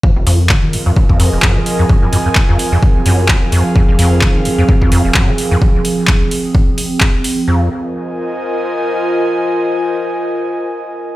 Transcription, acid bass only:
X:1
M:4/4
L:1/16
Q:"Swing 16ths" 1/4=129
K:Fm
V:1 name="Acid bass" clef=bass
F,, F,,, F,,2 E,2 F,, F,, F,, F,, F,, F,,, _G,, F, z F,, | F,, _G,, G,, F,, z F,, z F,, z2 G,,2 F,, z F,, z | F,, F,,, F,,2 E,2 F,, F,, F,, F,, F,, F,,, _G,, F, z F,, | z16 |
F,,2 z12 z2 | z16 |]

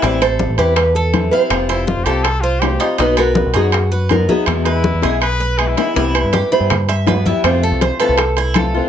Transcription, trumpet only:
X:1
M:4/4
L:1/16
Q:1/4=162
K:C
V:1 name="Trumpet"
z16 | z2 E2 F2 G2 A2 F2 G3 z | z16 | z2 E6 B4 ^G E3 |
z16 | z16 |]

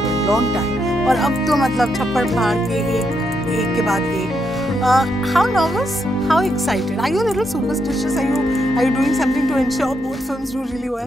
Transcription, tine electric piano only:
X:1
M:6/8
L:1/8
Q:3/8=47
K:Ab
V:1 name="Tine electric piano"
[A,CEc]2 z [A,CEc]2 z | [F,B,DB]2 z [F,B,DB]2 z | [G,=B,=D=B]2 z [G,B,DB]2 z | [A,CEB]6 |]
V:2 name="Tine electric piano" clef=bass
[C,,C,]6 | [B,,,B,,]6 | [G,,,G,,]6 | A,,,6 |]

